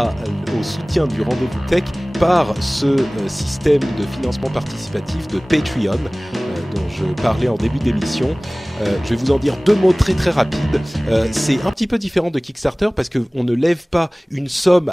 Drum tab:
CC |----------------|----------------|----------------|----------------|
HH |x-x-x-x-x-x-x-x-|x-x-x-x-x-x-x-x-|x-x-x-x-x-x-x-x-|o-o-o-o-o-o-o-o-|
SD |----o-------o---|----o-------o---|----o--o--------|----o-------o-o-|
BD |o-------o-----o-|--------o-------|o-------o-------|o----o--o-------|

CC |----------------|x---------------|----------------|
HH |o-o-o-o-o-o-o-o-|--o-o-o-o-o-o-o-|o-o-o-o-o-o-o-o-|
SD |----o-------o-o-|----o-------o-o-|----o-------o-o-|
BD |o----o--o-o---o-|-----o--o-------|o----o--o-o-----|